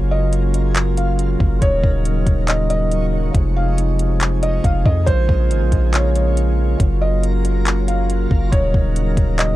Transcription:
Already playing: 808-style bass F#1, pipe organ C#3 F#3 A#3 F4, synth texture F#3 F4 A#4
0.11 felt piano D#5
0.33 closed hi-hat
0.54 closed hi-hat
0.75 clap, closed hi-hat
0.97 felt piano F5, closed hi-hat
1.19 closed hi-hat
1.40 808-style bass F#1, kick
1.62 808-style bass D#1, pipe organ C#3 D#4, synth texture D#4 C#5, felt piano C#5, kick, closed hi-hat
1.84 808-style bass D#1, kick
2.05 closed hi-hat
2.27 808-style bass D#1, kick, closed hi-hat
2.48 felt piano D#5, clap, closed hi-hat
2.70 felt piano D#5, closed hi-hat
2.92 closed hi-hat
3.35 808-style bass F1, pipe organ C3 F3 G#3, synth texture F3 G#4, kick, closed hi-hat
3.56 felt piano F5
3.78 closed hi-hat
3.99 closed hi-hat
4.21 clap, closed hi-hat
4.43 felt piano D#5, closed hi-hat
4.64 808-style bass F1, felt piano F5, kick, closed hi-hat
4.86 808-style bass F2, felt piano D#5, kick
5.06 808-style bass A#1, pipe organ C#3 A#3 F4, synth texture G#3 C#4 A#4, felt piano C5, kick, closed hi-hat
5.29 808-style bass A#1, kick
5.51 808-style bass G#1, closed hi-hat
5.61 808-style bass A#1
5.72 808-style bass A#1, kick, closed hi-hat
5.94 felt piano C#5, clap, closed hi-hat
6.15 felt piano C#5, closed hi-hat
6.37 closed hi-hat
6.80 808-style bass F#1, synth texture F#3 F4, pipe organ F#3, kick, closed hi-hat
7.02 felt piano D#5
7.23 closed hi-hat
7.45 closed hi-hat
7.66 clap, closed hi-hat
7.88 felt piano F5, closed hi-hat
8.10 closed hi-hat
8.31 808-style bass F#1, kick
8.52 808-style bass D#1, pipe organ F#3 A#3 D#4, synth texture F#3 D#4 C#5, felt piano C#5, kick, closed hi-hat
8.74 808-style bass D#1, kick
8.96 closed hi-hat
9.17 808-style bass D#1, kick, closed hi-hat
9.39 felt piano D#5, clap, closed hi-hat

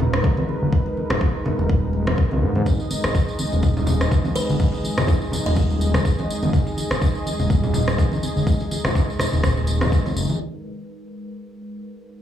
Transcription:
Already playing: analog synth bass D#1, analog synth pad G#3 D#4 A#4 B4
0.00 muted conga, high conga, low conga
0.14 cross-stick
0.24 kick, low conga
0.37 muted conga, high conga
0.49 high conga
0.62 analog synth bass G#1
0.72 analog synth bass G#1, kick
0.86 muted conga
0.97 high conga
1.10 analog synth bass G#1, cross-stick, low conga
1.21 kick, muted conga, low conga
1.45 high conga, low conga
1.59 analog synth bass D#1, muted conga
1.70 kick, high conga
1.93 muted conga
2.07 cross-stick, high conga, low conga
2.18 kick
2.31 analog synth bass C#2, muted conga, high conga
2.42 analog synth bass G#2
2.55 analog synth bass G#2, high conga
2.66 analog synth bass G#1, analog synth pad G#4 D#5, kick, tambourine
2.80 tambourine, muted conga
2.90 tambourine, high conga
3.04 analog synth bass G#1, cross-stick, tambourine
3.15 kick, tambourine, muted conga
3.28 tambourine
3.39 tambourine, high conga
3.52 analog synth bass D#1, tambourine, muted conga
3.63 kick, tambourine
3.77 tambourine, low conga
3.87 tambourine, muted conga, high conga, low conga
4.01 cross-stick, tambourine
4.11 kick, tambourine, low conga
4.24 tambourine, muted conga, high conga
4.35 kalimba B4, tambourine, high conga
4.49 analog synth bass G#1, tambourine
4.60 analog synth bass G#1, kick, tambourine
4.73 tambourine, muted conga
4.84 tambourine, high conga
4.98 analog synth bass G#1, cross-stick, tambourine, low conga
5.08 kick, tambourine, muted conga, low conga
5.22 tambourine
5.32 tambourine, high conga, low conga
5.46 analog synth bass D#1, kalimba D#5, tambourine, muted conga
5.55 kick, tambourine, high conga
5.70 tambourine
5.80 tambourine, muted conga
5.94 cross-stick, tambourine, high conga, low conga
6.05 kick, tambourine
6.18 tambourine, muted conga, high conga
6.30 tambourine
6.43 analog synth bass G#1, tambourine, high conga
6.53 analog synth bass G#1, kick, tambourine
6.67 tambourine, muted conga
6.77 tambourine, high conga
6.91 analog synth bass G#1, cross-stick, tambourine
7.02 kick, tambourine, muted conga
7.15 tambourine
7.26 tambourine, high conga
7.39 analog synth bass D#1, tambourine, muted conga
7.50 kick, tambourine
7.63 tambourine, low conga
7.74 tambourine, muted conga, high conga, low conga
7.88 cross-stick, tambourine
7.98 kick, tambourine, low conga
8.12 tambourine, muted conga, high conga
8.23 tambourine, high conga
8.36 analog synth bass G#1, tambourine
8.47 analog synth bass G#1, kick, tambourine
8.60 tambourine, muted conga
8.71 tambourine, high conga
8.85 analog synth bass G#1, cross-stick, tambourine, low conga
8.95 kick, tambourine, muted conga, low conga
9.10 tambourine
9.19 cross-stick, tambourine, high conga, low conga
9.32 analog synth bass D#1, tambourine, muted conga
9.43 kick, cross-stick, tambourine, high conga
9.57 tambourine
9.67 tambourine, muted conga
9.81 cross-stick, tambourine, high conga, low conga
9.92 kick, tambourine
10.06 tambourine, muted conga, high conga
10.16 analog synth bass F#1, tambourine
10.29 tambourine, high conga
10.40 analog synth pad G#3 D#4 A#4 B4, tambourine
10.54 tambourine
10.65 tambourine
10.78 tambourine
10.90 tambourine
11.02 tambourine
11.13 tambourine
11.27 tambourine
11.37 tambourine
11.51 tambourine
11.62 tambourine
11.75 tambourine
11.86 tambourine
11.99 tambourine
12.09 tambourine

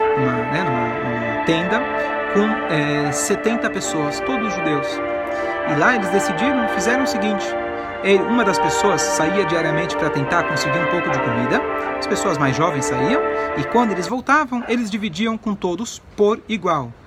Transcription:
Already playing: felt piano D2 D4, double bass section D2, cello section D3, french horn section A3 D4, viola section A4, clarinet D5, oboe E5, violin section E5, flute section A5
0.17 felt piano E4, violin section E5
0.54 felt piano D4, viola section F4, flute section F5, violin section A5
0.91 viola section E4, felt piano D5, flute section E5
1.29 felt piano D4
1.47 viola section C4, flute section C5
1.64 felt piano D2, viola section D4, flute section D5
2.01 felt piano A2
2.38 felt piano A#2, violin section G5
2.73 felt piano D4, violin section F5
3.09 felt piano D5, violin section E5
3.46 felt piano D4
3.81 double bass section A#1, cello section A#2, felt piano A#2, french horn section A#3 D4, viola section G4, oboe D5, clarinet D5, violin section D5, flute section G5
4.20 felt piano D4, violin section C5
4.55 felt piano E4, violin section A#4
4.89 felt piano D4, viola section F4, violin section D5, flute section F5
5.26 viola section E4, felt piano D5, flute section E5, violin section G5
5.62 felt piano D4
5.98 felt piano A#2, viola section D4, flute section D5
6.34 felt piano F3
6.69 felt piano G3
7.05 felt piano D4
7.40 felt piano D5, violin section F5
7.77 felt piano D4
8.11 double bass section G1, felt piano G2, cello section G2, french horn section G3, viola section A#4, violin section A#4 G5, clarinet D5, oboe D5, flute section A#5
8.15 french horn section D4
8.30 violin section D5
8.48 felt piano D4, violin section A#4
8.65 violin section D5
8.83 felt piano E4, violin section A#4
9.00 violin section D5
9.18 felt piano D4, viola section G4, violin section A#4, flute section G5
9.38 violin section D5
9.54 viola section F4, violin section A#4 D5, felt piano D5, flute section F5
9.72 viola section G4, violin section D5, flute section G5
9.89 felt piano D4, viola section A4, violin section A#4, flute section A5
10.07 viola section A#4, violin section D5, flute section A#5
10.24 double bass section C2, felt piano C2, cello section C3, french horn section D3, viola section C5, violin section D5 E5, clarinet D5, flute section C6
10.29 oboe E5
10.42 violin section E5
10.61 felt piano D4, violin section D5
10.78 violin section E5
10.96 felt piano E4, violin section D5
11.15 viola section A#4, violin section E5, flute section A#5
11.32 felt piano D4, viola section A4, violin section D5, flute section A5
11.51 violin section E5
11.68 viola section G4, clarinet D5, violin section D5 E5, felt piano E5, oboe E5, flute section G5
11.87 violin section E5
12.05 felt piano D4, violin section D5
12.23 viola section A#4, violin section E5, flute section A#5
12.40 felt piano D2, double bass section D2, cello section D3, french horn section D4, viola section A4, violin section D5, clarinet E5, oboe E5, flute section A5
12.61 violin section E5
12.77 felt piano D4, violin section C5 D5
12.97 violin section E5
13.13 felt piano E4, violin section D5
13.33 violin section E5
13.50 felt piano D4, viola section F4, violin section D5 E5, flute section F5
13.70 violin section E5
13.87 viola section E4, violin section D5, clarinet E5, felt piano E5, oboe E5, flute section E5

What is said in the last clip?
numa, né, numa, numa tenda, com é, 70 pessoas, todos judeus. E lá eles decidiram, fizeram o seguinte: uma das pessoas saía diariamente para tentar conseguir um pouco de comida, as pessoas mais jovens saíam, e quando eles voltavam, eles dividiam com todos por igual.